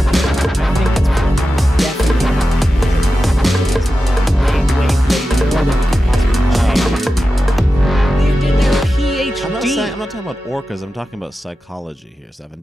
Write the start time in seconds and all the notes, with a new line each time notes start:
Already playing: F#1 F#3 F#4 A4 C#5
0.13 C#2, snare, closed hi-hat
0.24 C#2, cross-stick
0.34 closed hi-hat
0.38 closed hi-hat
0.41 kick, cross-stick, closed hi-hat
0.55 F#1, closed hi-hat
0.75 A1, closed hi-hat
0.86 cross-stick, closed hi-hat
0.96 F#1 B3 G4, kick, closed hi-hat
1.17 kick, cross-stick, closed hi-hat
1.38 C#2, closed hi-hat
1.58 kick, open hi-hat
1.79 snare, closed hi-hat
2.00 A1, cross-stick, closed hi-hat
2.03 closed hi-hat
2.06 cross-stick, closed hi-hat
2.20 F#1, closed hi-hat
2.41 E1, closed hi-hat
2.51 closed hi-hat
2.62 kick, closed hi-hat
2.82 kick, cross-stick, closed hi-hat
3.03 F#1, closed hi-hat
3.24 F#1, kick, open hi-hat
3.44 F#2, snare, closed hi-hat
3.55 cross-stick
3.65 F#1, closed hi-hat
3.69 closed hi-hat
3.72 kick, cross-stick, closed hi-hat
3.86 closed hi-hat
4.07 closed hi-hat
4.17 cross-stick, closed hi-hat
4.27 F#1 F#4, kick, closed hi-hat
4.48 kick, cross-stick, closed hi-hat
4.69 C#2, closed hi-hat
4.89 kick, open hi-hat
5.10 snare, closed hi-hat
5.31 A1, cross-stick, closed hi-hat
5.34 closed hi-hat
5.38 cross-stick, closed hi-hat
5.51 F#1, closed hi-hat
5.72 E1, closed hi-hat
5.82 closed hi-hat
5.93 kick, closed hi-hat
6.13 kick, cross-stick, closed hi-hat
6.34 F#1, closed hi-hat
6.55 F#1, kick, open hi-hat
6.76 A1, snare, closed hi-hat
6.86 cross-stick
6.96 closed hi-hat
7.00 closed hi-hat
7.03 kick, cross-stick, closed hi-hat
7.17 F#1, closed hi-hat
7.38 closed hi-hat
7.48 cross-stick, closed hi-hat
7.58 F#1 F#3 F#4 A4 C#5, kick, impact
8.62 snare
8.72 snare
8.82 kick